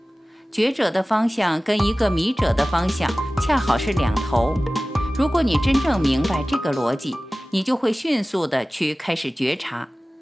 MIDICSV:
0, 0, Header, 1, 5, 480
1, 0, Start_track
1, 0, Key_signature, -3, "minor"
1, 0, Tempo, 394737
1, 2183, Time_signature, 4, 2, 24, 8
1, 11445, End_track
2, 0, Start_track
2, 0, Title_t, "Felt piano"
2, 0, Program_c, 0, 0
2, 2182, Note_on_c, 0, 86, 116
2, 2633, Note_off_c, 0, 86, 0
2, 2901, Note_on_c, 0, 84, 83
2, 3091, Note_off_c, 0, 84, 0
2, 3145, Note_on_c, 0, 86, 86
2, 3820, Note_off_c, 0, 86, 0
2, 3863, Note_on_c, 0, 84, 79
2, 4052, Note_off_c, 0, 84, 0
2, 4104, Note_on_c, 0, 87, 94
2, 4555, Note_off_c, 0, 87, 0
2, 4825, Note_on_c, 0, 86, 76
2, 5014, Note_off_c, 0, 86, 0
2, 5065, Note_on_c, 0, 84, 104
2, 5741, Note_off_c, 0, 84, 0
2, 5785, Note_on_c, 0, 84, 74
2, 5973, Note_off_c, 0, 84, 0
2, 6021, Note_on_c, 0, 86, 113
2, 6473, Note_off_c, 0, 86, 0
2, 6743, Note_on_c, 0, 84, 81
2, 6932, Note_off_c, 0, 84, 0
2, 6985, Note_on_c, 0, 86, 85
2, 7661, Note_off_c, 0, 86, 0
2, 7703, Note_on_c, 0, 84, 75
2, 7892, Note_off_c, 0, 84, 0
2, 7946, Note_on_c, 0, 87, 109
2, 8395, Note_off_c, 0, 87, 0
2, 8664, Note_on_c, 0, 86, 77
2, 8853, Note_off_c, 0, 86, 0
2, 8902, Note_on_c, 0, 84, 90
2, 9813, Note_off_c, 0, 84, 0
2, 11445, End_track
3, 0, Start_track
3, 0, Title_t, "Ambient pad"
3, 0, Program_c, 1, 92
3, 2180, Note_on_c, 1, 63, 74
3, 2180, Note_on_c, 1, 67, 89
3, 2181, Note_on_c, 1, 60, 71
3, 2182, Note_on_c, 1, 48, 79
3, 5983, Note_off_c, 1, 67, 0
3, 6024, Note_on_c, 1, 67, 90
3, 9812, Note_off_c, 1, 63, 0
3, 9813, Note_off_c, 1, 48, 0
3, 9813, Note_off_c, 1, 60, 0
3, 9825, Note_off_c, 1, 67, 0
3, 11445, End_track
4, 0, Start_track
4, 0, Title_t, "808-style bass"
4, 0, Program_c, 2, 38
4, 2183, Note_on_c, 2, 36, 114
4, 2643, Note_off_c, 2, 36, 0
4, 2903, Note_on_c, 2, 36, 105
4, 3025, Note_off_c, 2, 36, 0
4, 3030, Note_on_c, 2, 36, 107
4, 3511, Note_on_c, 2, 39, 99
4, 3529, Note_off_c, 2, 36, 0
4, 3805, Note_on_c, 2, 36, 101
4, 3824, Note_off_c, 2, 39, 0
4, 4087, Note_off_c, 2, 36, 0
4, 4102, Note_on_c, 2, 36, 108
4, 4469, Note_on_c, 2, 34, 94
4, 4488, Note_off_c, 2, 36, 0
4, 4804, Note_off_c, 2, 34, 0
4, 4823, Note_on_c, 2, 36, 105
4, 4942, Note_off_c, 2, 36, 0
4, 4949, Note_on_c, 2, 36, 97
4, 5288, Note_off_c, 2, 36, 0
4, 5303, Note_on_c, 2, 36, 104
4, 5533, Note_off_c, 2, 36, 0
4, 5541, Note_on_c, 2, 48, 104
4, 5772, Note_off_c, 2, 48, 0
4, 6022, Note_on_c, 2, 36, 112
4, 6713, Note_off_c, 2, 36, 0
4, 6743, Note_on_c, 2, 36, 104
4, 6864, Note_off_c, 2, 36, 0
4, 6870, Note_on_c, 2, 36, 104
4, 7899, Note_off_c, 2, 36, 0
4, 11445, End_track
5, 0, Start_track
5, 0, Title_t, "Drums"
5, 2182, Note_on_c, 9, 42, 85
5, 2183, Note_on_c, 9, 36, 114
5, 2304, Note_off_c, 9, 36, 0
5, 2304, Note_off_c, 9, 42, 0
5, 2423, Note_on_c, 9, 42, 92
5, 2544, Note_off_c, 9, 42, 0
5, 2665, Note_on_c, 9, 42, 81
5, 2787, Note_off_c, 9, 42, 0
5, 2903, Note_on_c, 9, 36, 101
5, 2907, Note_on_c, 9, 42, 86
5, 3025, Note_off_c, 9, 36, 0
5, 3028, Note_off_c, 9, 42, 0
5, 3030, Note_on_c, 9, 36, 107
5, 3143, Note_on_c, 9, 38, 114
5, 3144, Note_on_c, 9, 42, 59
5, 3152, Note_off_c, 9, 36, 0
5, 3265, Note_off_c, 9, 38, 0
5, 3265, Note_off_c, 9, 42, 0
5, 3271, Note_on_c, 9, 42, 57
5, 3385, Note_off_c, 9, 42, 0
5, 3385, Note_on_c, 9, 42, 81
5, 3506, Note_off_c, 9, 42, 0
5, 3509, Note_on_c, 9, 38, 70
5, 3623, Note_on_c, 9, 42, 74
5, 3631, Note_off_c, 9, 38, 0
5, 3745, Note_off_c, 9, 42, 0
5, 3751, Note_on_c, 9, 37, 89
5, 3751, Note_on_c, 9, 38, 89
5, 3863, Note_on_c, 9, 42, 84
5, 3873, Note_off_c, 9, 37, 0
5, 3873, Note_off_c, 9, 38, 0
5, 3985, Note_off_c, 9, 42, 0
5, 4102, Note_on_c, 9, 36, 111
5, 4103, Note_on_c, 9, 42, 85
5, 4224, Note_off_c, 9, 36, 0
5, 4225, Note_off_c, 9, 42, 0
5, 4343, Note_on_c, 9, 46, 90
5, 4465, Note_off_c, 9, 46, 0
5, 4470, Note_on_c, 9, 38, 61
5, 4583, Note_on_c, 9, 42, 51
5, 4591, Note_off_c, 9, 38, 0
5, 4646, Note_off_c, 9, 42, 0
5, 4646, Note_on_c, 9, 42, 61
5, 4710, Note_off_c, 9, 42, 0
5, 4710, Note_on_c, 9, 42, 70
5, 4767, Note_off_c, 9, 42, 0
5, 4767, Note_on_c, 9, 42, 82
5, 4823, Note_on_c, 9, 36, 105
5, 4826, Note_off_c, 9, 42, 0
5, 4826, Note_on_c, 9, 42, 85
5, 4944, Note_off_c, 9, 36, 0
5, 4947, Note_off_c, 9, 42, 0
5, 4950, Note_on_c, 9, 36, 105
5, 5064, Note_on_c, 9, 38, 115
5, 5065, Note_on_c, 9, 42, 72
5, 5071, Note_off_c, 9, 36, 0
5, 5185, Note_off_c, 9, 38, 0
5, 5187, Note_off_c, 9, 42, 0
5, 5303, Note_on_c, 9, 36, 98
5, 5303, Note_on_c, 9, 42, 81
5, 5424, Note_off_c, 9, 36, 0
5, 5425, Note_off_c, 9, 42, 0
5, 5542, Note_on_c, 9, 36, 103
5, 5663, Note_off_c, 9, 36, 0
5, 5671, Note_on_c, 9, 37, 89
5, 5782, Note_on_c, 9, 38, 95
5, 5784, Note_on_c, 9, 42, 76
5, 5793, Note_off_c, 9, 37, 0
5, 5904, Note_off_c, 9, 38, 0
5, 5905, Note_off_c, 9, 42, 0
5, 6022, Note_on_c, 9, 36, 112
5, 6022, Note_on_c, 9, 42, 88
5, 6144, Note_off_c, 9, 36, 0
5, 6144, Note_off_c, 9, 42, 0
5, 6263, Note_on_c, 9, 42, 91
5, 6385, Note_off_c, 9, 42, 0
5, 6504, Note_on_c, 9, 42, 79
5, 6626, Note_off_c, 9, 42, 0
5, 6742, Note_on_c, 9, 36, 105
5, 6744, Note_on_c, 9, 42, 87
5, 6864, Note_off_c, 9, 36, 0
5, 6866, Note_off_c, 9, 42, 0
5, 6870, Note_on_c, 9, 36, 101
5, 6983, Note_on_c, 9, 38, 108
5, 6983, Note_on_c, 9, 42, 58
5, 6991, Note_off_c, 9, 36, 0
5, 7104, Note_off_c, 9, 38, 0
5, 7105, Note_off_c, 9, 42, 0
5, 7110, Note_on_c, 9, 42, 54
5, 7222, Note_off_c, 9, 42, 0
5, 7222, Note_on_c, 9, 42, 84
5, 7344, Note_off_c, 9, 42, 0
5, 7348, Note_on_c, 9, 38, 70
5, 7462, Note_on_c, 9, 42, 76
5, 7470, Note_off_c, 9, 38, 0
5, 7584, Note_off_c, 9, 42, 0
5, 7591, Note_on_c, 9, 37, 90
5, 7591, Note_on_c, 9, 38, 91
5, 7704, Note_on_c, 9, 42, 84
5, 7713, Note_off_c, 9, 37, 0
5, 7713, Note_off_c, 9, 38, 0
5, 7825, Note_off_c, 9, 42, 0
5, 7942, Note_on_c, 9, 42, 87
5, 8063, Note_off_c, 9, 42, 0
5, 8182, Note_on_c, 9, 46, 91
5, 8304, Note_off_c, 9, 46, 0
5, 8422, Note_on_c, 9, 42, 66
5, 8502, Note_off_c, 9, 42, 0
5, 8502, Note_on_c, 9, 42, 68
5, 8582, Note_off_c, 9, 42, 0
5, 8582, Note_on_c, 9, 42, 68
5, 8664, Note_off_c, 9, 42, 0
5, 8664, Note_on_c, 9, 42, 89
5, 8786, Note_off_c, 9, 42, 0
5, 8902, Note_on_c, 9, 38, 109
5, 8903, Note_on_c, 9, 42, 75
5, 9024, Note_off_c, 9, 38, 0
5, 9025, Note_off_c, 9, 42, 0
5, 9142, Note_on_c, 9, 42, 80
5, 9263, Note_off_c, 9, 42, 0
5, 9510, Note_on_c, 9, 37, 89
5, 9622, Note_on_c, 9, 38, 90
5, 9622, Note_on_c, 9, 42, 47
5, 9631, Note_off_c, 9, 37, 0
5, 9743, Note_off_c, 9, 38, 0
5, 9744, Note_off_c, 9, 42, 0
5, 9749, Note_on_c, 9, 42, 82
5, 9870, Note_off_c, 9, 42, 0
5, 11445, End_track
0, 0, End_of_file